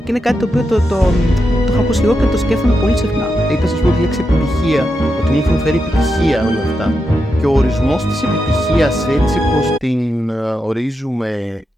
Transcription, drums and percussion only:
0.29 taiko high
0.53 taiko mid
0.78 taiko low
1.01 concert bass drum, taiko, crash
1.25 taiko low
1.95 taiko low
2.19 taiko
2.65 taiko
2.89 taiko low
3.59 taiko low
3.82 taiko
4.29 taiko
4.52 taiko low
5.23 taiko low
5.46 taiko
5.93 taiko
6.16 taiko low
6.86 taiko high
7.09 taiko low-mid
7.33 taiko low
7.55 taiko
7.79 taiko low
8.48 taiko low
8.72 taiko
9.18 taiko
9.42 taiko low

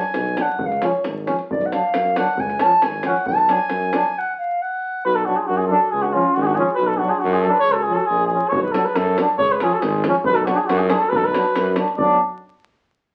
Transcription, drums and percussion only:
0.14 davul high
0.26 davul high
0.37 davul high
0.48 davul high
0.59 davul low
0.72 davul high
0.82 davul high
1.04 davul high
1.27 davul high
1.39 davul high
1.51 davul low
1.61 davul high
1.72 davul high
1.94 davul high
2.06 davul high
2.16 davul high
2.28 davul high
2.37 davul low
2.50 davul high
2.59 davul high
2.82 davul high
2.93 davul high
3.03 davul high
3.16 davul high
3.26 davul low
3.38 davul high
3.49 davul high
3.70 davul high
3.83 davul high
3.93 davul high
4.05 davul high
8.52 davul low
8.74 davul high
8.96 davul high
9.07 davul high
9.18 davul high
9.28 davul high
9.38 davul low
9.50 davul high
9.60 davul high
9.82 davul high
9.93 davul high
10.04 davul high
10.15 davul high
10.24 davul low
10.37 davul high
10.47 davul high
10.69 davul high
10.79 davul high
10.90 davul high
11.02 davul high
11.12 davul low
11.24 davul high
11.34 davul high
11.45 davul high
11.55 davul high
11.66 davul high
11.76 davul high
11.88 davul high
11.98 davul low

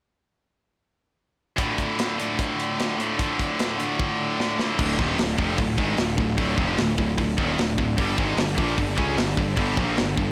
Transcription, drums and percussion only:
1.58 kick, closed hi-hat
1.78 kick, closed hi-hat
1.99 snare, closed hi-hat
2.20 closed hi-hat
2.39 kick, closed hi-hat
2.60 closed hi-hat
2.80 snare, closed hi-hat
3.00 closed hi-hat
3.19 kick, closed hi-hat
3.39 kick, closed hi-hat
3.59 snare, closed hi-hat
3.80 closed hi-hat
3.99 kick, high tom
4.40 snare
4.59 snare
4.79 kick, crash
4.99 kick
5.18 snare, open hi-hat
5.38 kick
5.58 kick, open hi-hat
5.78 kick
5.97 snare, open hi-hat
6.18 kick
6.38 kick, open hi-hat
6.58 kick
6.78 snare, open hi-hat
6.98 kick
7.18 kick, open hi-hat
7.38 kick
7.58 snare, open hi-hat
7.78 kick
7.98 kick, open hi-hat
8.18 kick
8.37 snare, open hi-hat
8.58 kick
8.78 kick, open hi-hat
8.98 kick
9.17 snare, open hi-hat
9.37 kick
9.56 kick, open hi-hat
9.77 kick
9.97 snare, open hi-hat
10.17 kick

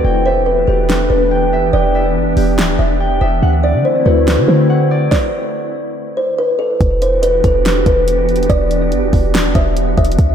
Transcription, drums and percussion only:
0.90 snare
2.37 open hi-hat
2.59 snare
4.28 snare
5.12 kick, snare
6.81 kick, closed hi-hat
7.02 closed hi-hat
7.23 closed hi-hat
7.44 kick, closed hi-hat
7.65 snare, closed hi-hat
7.86 kick, closed hi-hat
8.08 closed hi-hat
8.29 closed hi-hat
8.36 closed hi-hat
8.43 closed hi-hat
8.50 kick, closed hi-hat
8.71 closed hi-hat
8.92 closed hi-hat
9.13 kick, open hi-hat
9.34 snare, closed hi-hat
9.55 kick, closed hi-hat
9.77 closed hi-hat
9.98 kick, closed hi-hat
10.05 closed hi-hat
10.12 closed hi-hat
10.19 kick, closed hi-hat

